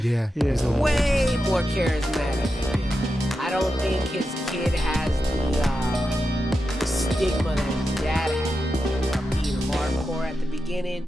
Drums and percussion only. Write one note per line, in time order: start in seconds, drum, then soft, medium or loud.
0.41 kick loud
0.58 closed hi-hat medium
0.87 closed hi-hat medium
0.98 clap loud
1.16 closed hi-hat medium
1.27 tambourine medium
1.46 closed hi-hat medium
1.86 kick loud
1.86 snare medium
2.03 clap soft
2.03 closed hi-hat medium
2.14 clap loud
2.33 closed hi-hat medium
2.44 kick loud
2.44 snare medium
2.44 tambourine medium
2.62 closed hi-hat medium
2.74 kick loud
2.91 clap soft
2.91 closed hi-hat medium
3.03 snare medium
3.20 closed hi-hat medium
3.32 clap loud
3.48 closed hi-hat soft
3.61 tambourine medium
3.79 snare soft
3.79 closed hi-hat medium
3.85 snare soft
3.91 snare soft
3.99 snare soft
4.20 snare medium
4.36 closed hi-hat medium
4.49 clap loud
4.66 kick loud
4.66 closed hi-hat medium
4.77 tambourine medium
4.94 closed hi-hat medium
5.07 kick loud
5.24 closed hi-hat medium
5.53 closed hi-hat medium
5.65 clap loud
5.82 closed hi-hat medium
5.95 tambourine medium
6.11 closed hi-hat medium
6.52 kick loud
6.52 snare medium
6.70 clap soft
6.70 closed hi-hat medium
6.82 clap loud
6.99 closed hi-hat medium
7.11 kick loud
7.11 snare soft
7.11 tambourine medium
7.20 tambourine soft
7.28 closed hi-hat medium
7.28 tambourine soft
7.34 tambourine soft
7.40 kick loud
7.58 clap soft
7.58 closed hi-hat medium
7.60 clap soft
7.63 clap soft
7.65 clap soft
7.67 clap soft
7.67 snare medium
7.86 closed hi-hat medium
7.98 clap loud
8.15 closed hi-hat medium
8.27 tambourine medium
8.45 snare soft
8.45 closed hi-hat medium
8.74 closed hi-hat medium
8.85 snare soft
9.03 closed hi-hat medium
9.14 clap loud
9.32 kick loud
9.32 closed hi-hat medium
9.44 tambourine medium
9.61 closed hi-hat medium
9.73 snare loud
9.73 crash medium